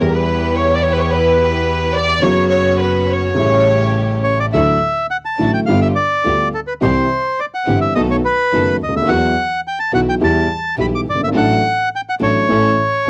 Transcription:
Already playing: upright piano E3 G3, string section B3 E4 G4
0.00 double bass E2, upright piano E2 B3 G4, violin section A#4
0.15 violin section B4
0.56 violin section C#5
0.75 violin section D5
0.83 violin section C#5
0.93 violin section B4
0.99 violin section C#5
1.12 violin section B4
1.95 violin section D5
2.22 double bass F#1, upright piano F#2 C#3 F#3 B3 F#4, string section B3 C#4 F#4, violin section C#5
2.51 violin section C#5
2.81 violin section B4
3.09 violin section C#5
3.34 upright piano A1 A2 C#3 G3 A3 E4, double bass A1, string section A3 C#4 G4
4.24 bandoneon C#5
4.40 bandoneon D5
4.52 double bass D2, upright piano D2 D3 F#3 A3 E4, string section D4 E4 F#4, bandoneon E5
5.11 bandoneon F#5
5.25 bandoneon A5
5.39 upright piano A1 A2 D3 F#3 A3 E4, double bass A1, string section D4 E4 F#4
5.54 bandoneon G5
5.66 double bass G1, upright piano G1 G2 D3 G3 B3 F4, string section B3 F4 G4, bandoneon F5
5.82 bandoneon E5
5.96 bandoneon D5
6.24 double bass D2, upright piano D2 D3 G3 B3 F4, string section B3 F4 G4
6.54 bandoneon A4
6.67 bandoneon B4
6.81 upright piano C2 C3 E3 G3 C4 G4, double bass C2, string section C4 E4 G4, bandoneon C5
7.40 bandoneon D5
7.54 bandoneon F#5
7.66 double bass G1, upright piano G1 G2 E3 G3 C4 G4, string section C4 E4 G4
7.81 bandoneon E5
7.95 double bass B1, upright piano B1 B2 D#3 A3 B3 F#4, string section B3 D#4 A4, bandoneon D#5
8.11 bandoneon C#5
8.25 bandoneon B4
8.52 double bass F#1, upright piano F#1 F#2 D#3 A3 B3 F#4, string section B3 D#4 A4
8.80 double bass D2, bandoneon D#5
8.88 upright piano C#2
8.96 upright piano D2, bandoneon E5
9.02 upright piano D#2
9.07 double bass E2, upright piano E2 E3 F#3 B3 F#4, string section B3 E4 F#4, bandoneon F#5
9.67 bandoneon G5
9.79 bandoneon A5
9.92 double bass B1, upright piano B1 B2 E3 F#3 B3 F#4, string section B3 E4 F#4, bandoneon F#5
10.09 bandoneon G5
10.20 double bass E2, upright piano E2 E3 G3 B3 G4, string section B3 E4 G4
10.24 bandoneon A5
10.77 double bass B1, upright piano B1 B2 E3 G3 B3 G4, string section B3 E4 G4, bandoneon B5
10.95 bandoneon D6
11.07 double bass G1, bandoneon D5
11.14 upright piano F#1
11.20 upright piano G1, bandoneon E5
11.27 upright piano G#1
11.34 upright piano A1 A2 F#3 A3 D4 A4, double bass A1, string section D4 F#4 A4, bandoneon F#5
11.96 bandoneon G5
12.09 bandoneon F#5
12.20 upright piano A1 A2 F#3 A3 D4 A4, double bass A1, string section D4 F#4 A4, bandoneon C#5
12.49 double bass A1, upright piano A1 A2 E3 A3 C#4 A4, string section C#4 E4 A4

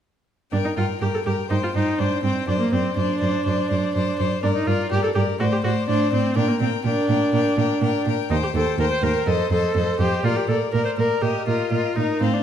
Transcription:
0.52 cello G2, viola D4, violin A#4 G5
0.65 viola D#4
0.77 cello G2, viola F4, violin A#4 G5
1.01 cello G2, viola G4, violin A#4 G5
1.14 viola A4
1.26 cello G2, viola G4, violin A#4 G5
1.50 cello G2, viola D#4, violin C5 G5
1.63 viola F4
1.75 cello G2, viola D#4, violin C5 G5
1.98 cello G2, viola D4, violin C5 G5
2.23 cello G2, viola C4, violin C5 G5
2.48 cello F#2, viola D4, violin C5 D5
2.60 viola A#3
2.72 cello F#2, viola C4, violin C5 D5
2.97 cello F#2, viola D4, violin C5 D5
3.21 cello F#2, violin C5 D5
3.46 cello F#2, violin C5 D5
3.70 cello F#2, violin C5 D5
3.95 cello F#2, violin C5 D5
4.19 cello F#2, violin C5 D5
4.42 cello G2, viola D4, violin A#4 D5
4.55 viola D#4
4.67 cello G2, viola F4, violin A#4 D5
4.91 cello G2, viola G4, violin A#4 D5
5.03 viola A4
5.15 cello G2, viola G4, violin A#4 D5
5.40 cello A2, viola F#4, violin C5 D5
5.52 viola G4
5.64 cello A2, viola F#4, violin C5 D5
5.88 cello A2, viola D4, violin C5 D5
6.12 cello A2, viola C4, violin C5 D5
6.36 cello A#2, viola D4, violin A#4 G5
6.48 viola A#3
6.60 cello A#2, viola C4, violin A#4 G5
6.85 cello A#2, viola D4, violin A#4 G5
7.09 cello A#2, violin A#4 G5
7.33 cello A#2, violin A#4 G5
7.57 cello A#2, violin A#4 G5
7.82 cello A#2, violin A#4 G5
8.06 cello A#2, violin A#4 G5
8.31 cello D#2, viola D#4, violin C5 G5
8.43 viola G4
8.55 cello D#2, viola A4, violin C5 G5
8.79 cello D#2, viola A#4, violin C5 G5
8.91 viola C5
9.03 cello D#2, viola A#4, violin C5 G5
9.27 cello F2, viola A4, violin C5 D#5
9.51 cello F2, viola A4, violin C5 D#5
9.75 cello F2, violin C5 D#5
9.99 cello F2, viola G4, violin C5 D#5
10.24 cello A#2, viola F4, violin A#4 D5
10.36 viola G4
10.48 cello A#2, viola A4, violin A#4 D5
10.72 cello A#2, viola A#4, violin A#4 D5
10.85 viola C5
10.98 cello A#2, viola A#4, violin A#4 D5
11.22 cello A#2, viola G4, violin A#4 D#5
11.47 cello A#2, viola F4, violin A#4 D#5
11.71 cello A#2, violin A#4 D#5
11.96 cello A#2, viola D#4, violin A#4 D#5
12.21 cello A2, viola C4, violin C5 F5
12.33 viola D4

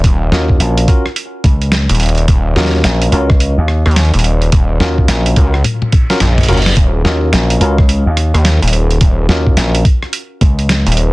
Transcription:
0.04 analog synth bass D#1, kick, closed hi-hat
0.32 slap bass D#2, tine electric piano C#4 F4 F#4 A#4, snare
0.49 kick
0.60 slap bass A#1, closed hi-hat
0.78 closed hi-hat
0.88 tine electric piano C#4 F4 F#4 A#4, kick, closed hi-hat
1.06 cross-stick
1.16 closed hi-hat
1.44 slap bass C#2, kick, closed hi-hat
1.62 closed hi-hat
1.72 snare
1.89 analog synth bass D#1, closed hi-hat
1.95 closed hi-hat
2.00 closed hi-hat
2.03 closed hi-hat
2.06 closed hi-hat
2.09 closed hi-hat
2.15 closed hi-hat
2.18 closed hi-hat
2.28 analog synth bass D#1, kick, closed hi-hat
2.56 slap bass D#2, tine electric piano C#4 F4 F#4 A#4, snare
2.60 snare
2.65 snare
2.69 snare
2.74 snare
2.76 snare
2.79 snare
2.82 slap bass A#1, snare
2.84 snare, closed hi-hat
3.02 closed hi-hat
3.12 slap bass C#2, tine electric piano C#4 F4 F#4 A#4, closed hi-hat
3.30 kick, cross-stick
3.40 closed hi-hat
3.58 slap bass D#2
3.68 cross-stick
3.86 analog synth bass D#2, cross-stick, closed hi-hat
3.91 closed hi-hat
3.96 snare, closed hi-hat
4.05 closed hi-hat
4.14 analog synth bass D#1, closed hi-hat
4.19 closed hi-hat
4.24 closed hi-hat
4.42 closed hi-hat
4.52 analog synth bass D#1, kick, closed hi-hat
4.80 slap bass D#2, tine electric piano C#4 F4 F#4 A#4, snare
4.98 kick
5.08 slap bass A#1, snare, closed hi-hat
5.26 closed hi-hat
5.36 analog synth bass C#2, tine electric piano C#4 F4 F#4 A#4, kick, closed hi-hat
5.54 cross-stick
5.64 closed hi-hat, high tom, reverse cymbal
5.82 high tom
5.92 kick, closed hi-hat
6.10 tine electric piano C#4 F4 F#4 A#4, snare, closed hi-hat
6.20 analog synth bass A#1, snare, closed hi-hat, mid tom
6.38 closed hi-hat, mid tom
6.41 closed hi-hat
6.43 closed hi-hat
6.46 closed hi-hat
6.48 analog synth bass F#1, tine electric piano C#4 F4 F#4 A#4, closed hi-hat, mid tom
6.53 closed hi-hat
6.57 closed hi-hat
6.62 closed hi-hat
6.66 snare, closed hi-hat
6.77 analog synth bass D#1, kick, closed hi-hat
7.05 slap bass D#2, tine electric piano C#4 F4 F#4 A#4, snare
7.33 slap bass A#1, snare, closed hi-hat
7.50 closed hi-hat
7.60 slap bass C#2, tine electric piano C#4 F4 F#4 A#4, closed hi-hat
7.78 kick, cross-stick
7.89 closed hi-hat
8.06 slap bass D#2
8.17 cross-stick, closed hi-hat
8.34 analog synth bass D#2, cross-stick, closed hi-hat
8.45 snare, closed hi-hat
8.62 analog synth bass D#1, closed hi-hat
8.68 closed hi-hat
8.73 closed hi-hat
8.91 closed hi-hat
9.01 analog synth bass D#1, kick, closed hi-hat
9.29 slap bass D#2, tine electric piano C#4 F4 F#4 A#4, snare
9.47 kick
9.57 slap bass A#1, snare, closed hi-hat
9.75 closed hi-hat
9.85 kick, closed hi-hat
10.03 cross-stick
10.13 closed hi-hat
10.41 slap bass C#2, kick, closed hi-hat
10.59 closed hi-hat
10.69 snare, closed hi-hat
10.87 analog synth bass D#1, closed hi-hat
10.92 closed hi-hat
10.97 closed hi-hat

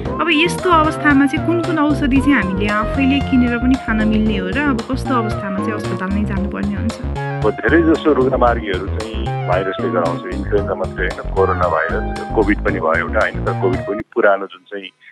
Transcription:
0.05 analog synth bass C2, analog synth pad C3 A#3 C#4 E4, fm electric piano A#3 C#4 E4 G4 C5, analog synth lead C5, cajon bass
0.19 cajon slap
0.32 cajon slap, tambourine
0.45 analog synth bass E2, analog synth lead A#4
0.58 analog synth lead E5, cajon slap, tambourine
0.72 analog synth bass C2
0.84 analog synth bass C3, cajon bass, tambourine
0.98 analog synth lead F5, cajon slap
1.10 analog synth lead G5, cajon bass, tambourine
1.24 cajon slap
1.37 analog synth bass A#2, analog synth lead E5, cajon bass
1.51 cajon slap
1.63 analog synth bass C3, cajon slap, tambourine
1.77 cajon slap
1.89 analog synth bass C2, fm electric piano A#3 C#4 E4 G4 C5, tambourine
2.03 analog synth bass G1, cajon slap
2.16 analog synth bass F1, analog synth pad F3 D#4 G#4, fm electric piano G#3 C4 D#4 F4 C5, analog synth lead C5, cajon bass
2.29 cajon slap
2.42 cajon bass, tambourine
2.56 analog synth bass G#1, cajon slap
2.68 analog synth lead D#5, cajon slap, tambourine
2.82 analog synth bass F1, cajon slap
2.94 analog synth bass F2, analog synth lead F5, cajon bass, tambourine
3.08 cajon slap
3.21 analog synth bass F2, cajon bass, tambourine
3.35 analog synth bass D#2, cajon slap
3.47 cajon bass, tambourine
3.61 analog synth bass C2, cajon slap
3.74 cajon slap, tambourine
3.87 analog synth bass G#1, cajon slap
3.99 analog synth bass G#1, fm electric piano G#3 C4 D#4 F4 C5, tambourine
4.14 analog synth bass G#1, cajon bass
4.26 analog synth bass A#1, fm electric piano G#3 C#4 F4 A4, cajon bass, tambourine
4.32 fm electric piano A#4
4.52 cajon bass, tambourine
4.66 analog synth bass C#2, cajon slap
4.79 cajon slap, tambourine
4.93 analog synth bass A#1
5.05 analog synth bass A#2, analog synth lead G5, tambourine
5.19 analog synth lead F5, cajon slap
5.31 analog synth lead D#5, cajon bass, tambourine
5.45 cajon slap
5.58 analog synth bass G#2, fm electric piano G#3 C#4 F4 A#4, analog synth lead C#5, cajon slap
5.72 cajon slap
5.84 analog synth bass A#2, cajon slap, tambourine
5.99 cajon slap
6.10 analog synth bass D#2, tambourine
6.24 analog synth bass C2
6.36 analog synth bass C#2, fm electric piano G#3 C#4 F4 C5, cajon bass
6.63 cajon bass, tambourine
6.77 analog synth bass F2, cajon slap
6.89 cajon slap, tambourine
7.03 analog synth bass C#2
7.15 analog synth bass C#3, analog synth lead G#5, tambourine
7.30 analog synth lead G5, cajon slap
7.42 analog synth lead F5, cajon bass, tambourine
7.56 cajon slap
7.62 analog synth lead C5
7.68 analog synth bass D#2, fm electric piano G#3 C#4 F4 C#5, analog synth lead C#5, cajon bass, tambourine
7.82 cajon slap
7.94 cajon slap, tambourine
8.09 analog synth bass C#2, cajon slap
8.20 analog synth bass C2, fm electric piano A#3 C#4 E4 C5, cajon bass, tambourine
8.35 analog synth bass A#1, cajon slap
8.47 analog synth bass C2, cajon bass, tambourine
8.73 cajon bass, tambourine
8.87 analog synth bass E2, cajon slap
9.00 cajon slap, tambourine
9.14 analog synth bass C2
9.26 analog synth bass C3, analog synth lead G5, tambourine
9.40 analog synth lead F5, cajon slap
9.52 analog synth lead E5, cajon bass, tambourine
9.66 cajon slap
9.78 analog synth bass A#2, fm electric piano A#3 C4 C#4 E4, analog synth lead C#5, cajon slap, tambourine
9.93 cajon slap
10.05 analog synth bass C3, cajon slap, tambourine
10.20 cajon slap
10.32 analog synth bass C2, tambourine
10.46 analog synth bass G1
10.57 analog synth bass F1, fm electric piano G#3 F4 G4 D#5, cajon bass
10.72 cajon slap
10.84 cajon bass, tambourine
10.98 analog synth bass G#1, cajon slap
11.10 cajon slap, tambourine
11.24 analog synth bass F1, cajon slap
11.37 analog synth bass F2, analog synth lead G5, cajon slap, tambourine
11.52 analog synth lead F5
11.63 analog synth lead D#5, cajon bass, tambourine
11.89 analog synth bass G#1, fm electric piano G#3 F4 G4 D#5, analog synth lead G5, cajon bass, tambourine
12.03 cajon slap
12.16 cajon slap, tambourine
12.30 analog synth bass F1, cajon slap
12.42 analog synth bass G1, cajon bass, tambourine
12.55 analog synth bass G#1, cajon slap
12.67 analog synth bass A#1, fm electric piano A#3 F4 G#4 C#5, cajon bass, tambourine
12.94 cajon bass, tambourine
13.08 analog synth bass C#2, cajon slap
13.21 cajon slap, tambourine
13.34 analog synth bass A#1
13.47 analog synth bass A#2, analog synth lead G5, tambourine
13.62 analog synth lead F5
13.73 analog synth lead D#5, cajon bass, tambourine
13.87 cajon slap

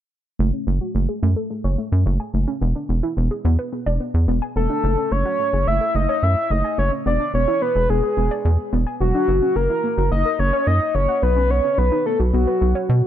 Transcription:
0.39 analog synth bass F#1, synth pluck A3
0.53 synth pluck C#4
0.67 analog synth bass F#1, synth pluck A3
0.81 synth pluck F#4
0.95 analog synth bass F#1, synth pluck A3
1.09 synth pluck G#4
1.23 analog synth bass F#2, synth pluck A3
1.36 synth pluck A4
1.50 synth pluck A3
1.64 analog synth bass F#1, synth pluck C#5
1.78 synth pluck A3
1.92 analog synth bass F#2
2.06 analog synth bass F#1, synth pluck A3
2.20 synth pluck G#5
2.34 analog synth bass F#1, synth pluck A3
2.48 synth pluck C#4
2.61 analog synth bass E1, synth pluck B3
2.75 synth pluck D4
2.89 analog synth bass E1, synth pluck B3
3.03 synth pluck E4
3.17 analog synth bass E1, synth pluck B3
3.31 synth pluck G#4
3.45 analog synth bass E2, synth pluck B3
3.59 synth pluck B4
3.73 synth pluck B3
3.86 analog synth bass E1, synth pluck D5
4.00 synth pluck B3
4.14 analog synth bass E2
4.28 analog synth bass E1, synth pluck B3
4.42 synth pluck G#5
4.56 analog synth bass E1, synth pluck B3, soft synth lead A4
4.70 synth pluck D4
4.84 analog synth bass F#1, synth pluck A3
4.98 synth pluck C#4
5.12 analog synth bass F#1, synth pluck A3, soft synth lead C#5
5.26 synth pluck F#4
5.39 synth pluck A3
5.53 analog synth bass F#1, synth pluck G#4
5.67 analog synth bass F#1, synth pluck A3, soft synth lead E5
5.81 synth pluck A4
5.95 analog synth bass F#1, synth pluck A3, soft synth lead D#5
6.09 synth pluck C#5
6.23 analog synth bass F#2, synth pluck A3, soft synth lead E5
6.50 analog synth bass F#1, synth pluck A3, soft synth lead D#5
6.64 synth pluck G#5
6.78 analog synth bass F#1, synth pluck A3, soft synth lead C#5
6.92 synth pluck C#4
7.06 analog synth bass E1, synth pluck B3, soft synth lead D5
7.20 synth pluck D4
7.34 analog synth bass E1, synth pluck B3, soft synth lead C#5
7.48 synth pluck E4
7.62 synth pluck B3, soft synth lead B4
7.76 analog synth bass E1, synth pluck G#4
7.89 analog synth bass E1, synth pluck B3, soft synth lead G#4
8.03 synth pluck B4
8.17 analog synth bass E1, synth pluck B3
8.31 synth pluck D5
8.45 analog synth bass E2, synth pluck B3
8.73 analog synth bass E1, synth pluck B3
8.87 synth pluck G#5
9.00 analog synth bass E1, synth pluck B3, soft synth lead F#4
9.14 synth pluck D4
9.28 analog synth bass F#1, synth pluck A#3
9.42 synth pluck C#4
9.56 analog synth bass F#1, synth pluck A#3, soft synth lead A#4
9.70 synth pluck E4
9.84 synth pluck A#3
9.98 analog synth bass F#1, synth pluck F#4
10.11 analog synth bass F#1, synth pluck A#3, soft synth lead D#5
10.25 synth pluck A#4
10.39 analog synth bass F#1, synth pluck A#3, soft synth lead C#5
10.53 synth pluck C#5
10.67 analog synth bass F#2, synth pluck A#3, soft synth lead D#5
10.95 analog synth bass F#1, synth pluck A#3, soft synth lead C#5
11.09 synth pluck F#5
11.22 analog synth bass B1, synth pluck B3, soft synth lead B4
11.36 synth pluck C#4
11.50 synth pluck B3, soft synth lead C#5
11.64 synth pluck C#4
11.78 analog synth bass B1, synth pluck B3, soft synth lead B4
11.92 synth pluck D#4
12.06 synth pluck B3, soft synth lead A4
12.20 analog synth bass B1, synth pluck F#4
12.33 analog synth bass B1, synth pluck B3, soft synth lead F#4
12.47 synth pluck B4
12.61 analog synth bass B1, synth pluck B3
12.75 synth pluck C#5
12.89 analog synth bass B2, synth pluck B3

